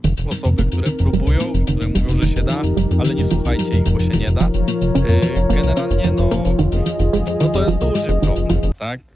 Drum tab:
HH |xxxxxxxxxxxxxxxx|xxxxxxxxxxxxxxxx|xxxxxxxxxxxxxxxx|xxxxxxxxxxxxxxxx|